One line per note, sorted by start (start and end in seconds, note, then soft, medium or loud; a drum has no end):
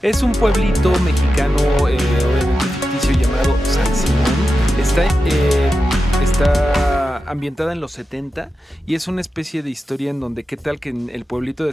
0.13 0.74 F#1 loud
0.13 6.71 C#3 medium
0.13 6.71 F#3 medium
0.13 0.48 C#4 medium
0.13 6.71 C#4 medium
0.13 0.48 C#5 loud
0.13 kick loud
0.13 closed hi-hat medium
0.34 closed hi-hat medium
0.55 0.90 A3 medium
0.55 0.90 A4 medium
0.55 closed hi-hat medium
0.75 0.95 C#2 medium
0.75 closed hi-hat medium
0.96 1.36 C#2 loud
0.96 1.71 A3 medium
0.96 1.71 A4 medium
0.96 snare loud
0.96 clap medium
0.96 closed hi-hat medium
1.17 closed hi-hat medium
1.37 1.77 G1 loud
1.37 closed hi-hat medium
1.58 closed hi-hat medium
1.79 2.60 C#2 loud
1.79 2.33 F#3 medium
1.79 2.33 F#4 medium
1.79 kick loud
1.79 closed hi-hat medium
1.99 snare medium
1.99 closed hi-hat medium
2.20 closed hi-hat medium
2.41 2.76 F#3 medium
2.41 2.76 F#4 medium
2.41 kick medium
2.41 closed hi-hat medium
2.62 snare loud
2.62 clap medium
2.62 closed hi-hat medium
2.82 3.37 C#4 medium
2.82 3.37 C#5 loud
2.82 closed hi-hat medium
3.03 3.43 G1 loud
3.03 closed hi-hat medium
3.14 kick loud
3.24 closed hi-hat medium
3.44 4.05 F#1 loud
3.44 3.79 C#4 medium
3.44 3.79 C#5 loud
3.44 kick loud
3.44 closed hi-hat medium
3.65 closed hi-hat medium
3.86 4.21 A3 medium
3.86 4.21 A4 medium
3.86 closed hi-hat medium
4.06 4.26 C#2 loud
4.06 closed hi-hat medium
4.27 4.67 C#2 loud
4.27 5.02 A3 medium
4.27 5.02 A4 medium
4.27 snare loud
4.27 clap medium
4.27 closed hi-hat medium
4.48 closed hi-hat medium
4.68 5.08 G1 loud
4.68 closed hi-hat medium
4.89 closed hi-hat medium
5.10 5.91 C#2 loud
5.10 5.64 F#3 medium
5.10 5.64 F#4 medium
5.10 kick loud
5.10 closed hi-hat medium
5.31 snare medium
5.31 closed hi-hat medium
5.51 closed hi-hat medium
5.72 6.07 F#3 medium
5.72 6.07 F#4 medium
5.72 kick medium
5.72 closed hi-hat medium
5.93 6.53 E1 loud
5.93 snare loud
5.93 clap medium
5.93 closed hi-hat medium
6.13 6.68 F#3 medium
6.13 6.68 F#4 loud
6.13 closed hi-hat soft
6.34 closed hi-hat medium
6.45 kick loud
6.55 6.74 G1 loud
6.55 kick medium
6.55 closed hi-hat medium
6.75 6.95 F#1 loud
6.75 6.95 C#3 medium
6.75 6.95 F#3 medium
6.75 6.95 C#4 medium
6.75 6.91 F#4 medium
6.75 kick loud
6.75 snare loud
6.75 clap medium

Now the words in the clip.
Es un pueblito mexicano, eh, obviamente ficticio, llamado San Simón. Está, eh, está ambientada en los 70 y es una especie de historia en donde, ¿qué tal que en el pueblito de